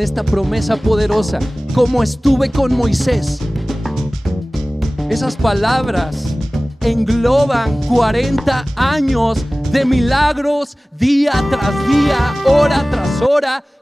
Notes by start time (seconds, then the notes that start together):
0.00 D2 D3
0.15 snare
0.27 D3, kick, closed hi-hat, high conga, low conga, shekere
0.42 D3, kick, snare, high conga, shekere
0.56 E3, snare, closed hi-hat, low conga, shekere
0.73 snare
0.83 A1 F#3, open hi-hat, high conga, low conga, shekere
0.99 kick, closed hi-hat, shekere
1.11 D2 E3, closed hi-hat, shekere
1.28 closed hi-hat, high conga
1.40 D3, kick, snare, closed hi-hat, shekere
1.56 D2, shekere
1.69 E3, closed hi-hat, high conga, shekere
1.85 kick, shekere
1.97 D2 D3, closed hi-hat, low conga, shekere
2.14 closed hi-hat
2.26 D2 C3, kick, closed hi-hat, shekere
2.43 snare, closed hi-hat
2.54 E3, kick, closed hi-hat, high conga, shekere
2.70 C3, kick, snare, shekere
2.83 D3, closed hi-hat, low conga, shekere
2.99 snare, high conga
3.11 C3 D3, open hi-hat, high conga, low conga, shekere
3.26 kick, shekere
3.40 A1 D3, snare, closed hi-hat, shekere
3.56 snare, high conga
3.68 E3, snare, closed hi-hat, shekere
3.84 D2, snare, closed hi-hat, shekere
3.97 D3, closed hi-hat, high conga, shekere
4.13 kick, shekere
4.25 F#2 E3, closed hi-hat, low conga, shekere
4.42 closed hi-hat
4.53 D2 D3, kick, closed hi-hat, shekere
4.82 D3, kick, snare, closed hi-hat, high conga, low conga, shekere
4.98 D3, kick, snare, shekere
5.11 E3, closed hi-hat, shekere
5.26 snare
5.39 A1 A3, open hi-hat, high conga, low conga, shekere
5.55 kick, closed hi-hat, shekere
5.67 D2 E3, closed hi-hat, high conga, shekere
5.84 closed hi-hat, high conga
5.96 D3, kick, snare, closed hi-hat, shekere
6.12 D2, snare, shekere
6.25 E3, closed hi-hat, high conga, shekere
6.41 kick, shekere
6.53 D2 D3, closed hi-hat, low conga, shekere
6.70 closed hi-hat
6.82 D2 C3, kick, closed hi-hat, shekere
6.98 closed hi-hat
7.09 E3, kick, closed hi-hat, high conga, shekere
7.25 C3, kick, shekere
7.38 D3, closed hi-hat, shekere
7.54 snare, high conga
7.66 C3 D3, open hi-hat, high conga, low conga, shekere
7.82 kick, shekere
7.93 A1 D3, closed hi-hat, shekere
8.10 high conga
8.23 E3, snare, closed hi-hat, shekere
8.38 D2, snare, closed hi-hat, shekere
8.50 D3, closed hi-hat, high conga, shekere
8.67 kick, shekere
8.80 F#2 E3, closed hi-hat, low conga, shekere
8.96 closed hi-hat
9.08 D2 D3, kick, closed hi-hat, shekere
9.36 D3, kick, snare, closed hi-hat, high conga, shekere
9.51 D3, kick, high conga, shekere
9.64 E3, closed hi-hat, low conga, shekere
9.80 snare
9.92 A1 F#3, open hi-hat, high conga, low conga, shekere
10.08 kick, closed hi-hat, shekere
10.21 kick, crash
11.33 D2 E3 G3 A3 C4 E4 G4, kick, closed hi-hat, shekere
11.62 D2 F#3, snare, closed hi-hat, high conga, shekere
11.79 snare, closed hi-hat, shekere
11.88 D2 G3 A3 C4 E4, closed hi-hat, shekere
12.06 kick, snare
12.19 D2 E3, closed hi-hat, high conga, low conga, shekere
12.35 snare, closed hi-hat, shekere
12.46 D2 D3 G3 A3 C4 E4, kick, closed hi-hat, shekere
12.63 E3, high conga
12.75 D4, snare, closed hi-hat, low conga, shekere
12.91 kick, snare, closed hi-hat, shekere
13.03 F#3 G3 A3 C4 E4, snare, closed hi-hat, high conga, shekere
13.20 snare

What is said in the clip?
esta promesa poderosa, como estuve con Moisés. Esas palabras engloban 40 años de milagros día tras día, hora tras hora,